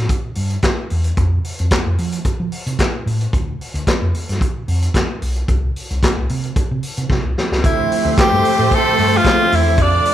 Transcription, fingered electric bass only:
0.36 G2
0.91 E2
1.18 F2
1.60 F2
1.86 F2
1.99 F3
2.40 F3
2.66 C3
3.06 A2
3.33 D2
3.74 D2
4.02 F2
4.29 G2
4.68 F2
5.22 B1
5.49 C2
5.90 C2
6.17 C2
6.30 C3
6.71 C3
6.98 C3
7.10 C3
7.25 C2
7.51 C#2
7.64 D2
8.05 D2
8.32 G2
8.59 A2
8.99 G2
9.52 E2
9.78 F2

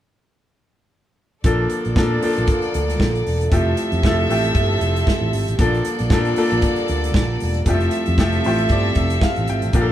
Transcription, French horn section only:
1.44 D3 A#3 F4 A4
3.51 F3 G3 E4 G4
5.58 D3 A#3 F4
7.65 F3 E4 G4
9.74 D3 A#3 F4

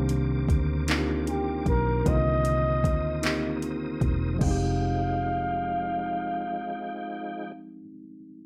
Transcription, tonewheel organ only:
Already playing: A#4 C5 D6
2.06 D#6
4.41 F3 G#3 D#4 G5

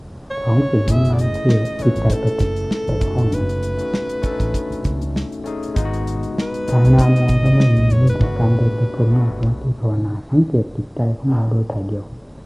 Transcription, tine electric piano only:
0.86 A3 C#4 E4 G#4
1.78 A3 C#4 E4 B4
3.00 A3 C#4 D#4 F4
3.10 F#4
3.77 A3 C#4 D#4 F#4
4.22 A3 C#4 D4 A4
4.31 D#4
5.44 A3 C#4 D#4 G#4
5.74 G#3 B3 D#4
5.78 F4
5.85 F#4
6.66 G#3 A#3 D#4 G#4
6.74 B3
8.19 A3 B3 D4 F#4
8.66 A3 B3 D4 G4
9.11 A3 B3 D4 F#4
10.33 A3 B3 D4 F#4

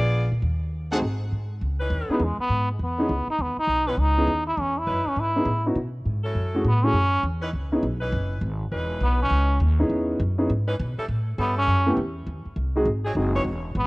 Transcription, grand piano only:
0.92 A3 C4 D#4 F#4 G#4
2.10 B3 C#4 D#4 E4 G#4
2.99 B3 C#4 D#4 E4 G#4
4.18 B3 C#4 D#4 E4 G#4
5.36 B3 C#4 D#4 E4 G#4
5.66 B3 C#4 D#4 E4 F#4
6.54 A3 C#4 E4 F#4 G#4
6.84 A3 C#4 E4 F#4 G#4
7.72 B3 C#4 D#4 E4 G#4
9.79 B3 C#4 D#4 E4 G#4
10.38 B3 C#4 D#4 E4 G#4
11.86 A3 B3 C#4 E4 G4
12.76 G#3 C4 D#4 F#4 G#4
13.15 G#3 C4 D#4 F#4 G#4

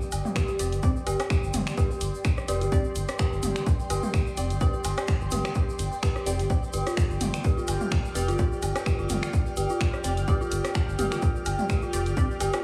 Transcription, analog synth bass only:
0.12 G1
0.59 F1
0.72 G1
1.07 G1
1.43 G1
1.54 G1
2.01 G1
2.48 F1
2.61 G1
2.96 G1
3.32 G1
3.43 G1
3.90 G1
4.37 F1
4.50 G1
4.85 G1
5.21 G1
5.32 G1
5.79 G1
6.26 F1
6.39 G1
6.74 G1
7.10 G1
7.21 G1
7.68 G1
8.15 F1
8.28 G1
8.62 G1
8.99 G1
9.10 G1
9.57 G1
10.04 F1
10.17 G1
10.52 G1
10.88 G1
10.99 G1
11.46 G1
11.93 F1
12.06 G1
12.41 G1

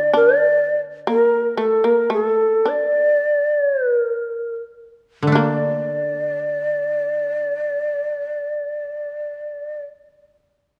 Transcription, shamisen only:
Already playing: D4
0.13 D4
1.07 A#3
1.57 A3
1.84 A#3
2.10 A3
2.65 D4
5.35 A#3
6.02 B3
6.28 C4
6.53 C#4
6.79 D4

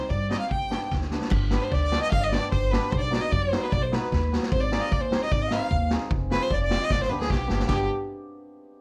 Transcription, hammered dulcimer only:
0.29 C4 D#4 G4
0.70 B3 D4 G4
1.12 B3 D4 G4
1.50 B3 D4 G4
1.91 B3 D4 G4
2.33 B3 D4 G4
2.72 B3 D4 G4
3.10 B3 D#4 F#4
3.53 B3 D#4 F#4
3.92 B3 D#4 F#4
4.32 B3 D#4 F#4
4.71 C4 D#4 G#4
5.11 C4 D#4 G4
5.51 C4 D#4 B4
5.91 C4 D#4 G#4
6.30 C4 F4 G#4
6.69 C4 F4 G4
7.09 B3 D4 G4
7.47 B3 D4 G4
7.68 B3 D4 G4

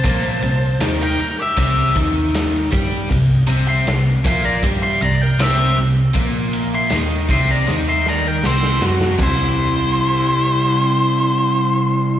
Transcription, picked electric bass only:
0.05 A#1
0.42 C2
0.79 D#2
1.19 muted picked electric bass stroke
1.58 C2
1.96 D#2
2.73 G2
3.11 C2
3.49 C2
3.87 C2
4.25 A#1
4.63 G2
5.01 C2
5.39 C2
5.77 C2
6.15 A#1
6.92 D#2
7.29 C2
7.68 D#2
8.43 C2
8.81 F#2
9.20 C2

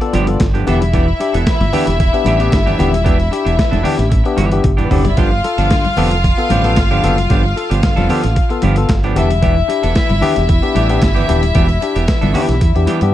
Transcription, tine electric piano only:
0.01 B3 F4 A4
0.14 G2 D3
0.27 B3 F4 A4
0.40 F4 A4
0.54 G2 D3
0.67 B3 D4 G4
0.93 E3
1.20 D4 G4
1.47 E3
1.73 B3 D4 G4
1.87 D4 G4
2.14 B3 D4 G4
2.26 E3
2.40 B3 D4 G4
2.53 D4 G4
2.67 E3
2.79 B3 D4 G4
3.06 E3
3.32 D4 G4
3.59 E3
3.85 B3 D4 G4
4.00 D4 G4
4.25 B3 D4 G4
4.39 E3
4.52 B3 D4 G4
4.65 D4 G4
4.79 E3
4.91 B3 D4 G4
5.18 G2 D3
5.44 F4 A4
5.71 G2 D3
5.97 B3 F4 A4
6.12 F4 A4
6.38 B3 F4 A4
6.50 G2 D3
6.64 B3 F4 A4
6.77 F4 A4
6.91 G2 D3
7.03 B3 F4 A4
7.30 G2 D3
7.56 F4 A4
7.83 G2 D3
8.10 B3 F4 A4
8.24 F4 A4
8.50 B3 F4 A4
8.63 G2 D3
8.77 B3 F4 A4
8.90 F4 A4
9.04 G2 D3
9.16 B3 D4 G4
9.42 E3
9.68 D4 G4
9.95 E3
10.22 B3 D4 G4
10.37 D4 G4
10.62 B3 D4 G4
10.76 E3
10.89 B3 D4 G4
11.02 D4 G4
11.17 E3
11.29 B3 D4 G4
11.56 E3
11.82 D4 G4
12.09 E3
12.35 B3 D4 G4
12.49 D4 G4
12.76 B3 D4 G4
12.89 E3
13.02 B3 D4 G4

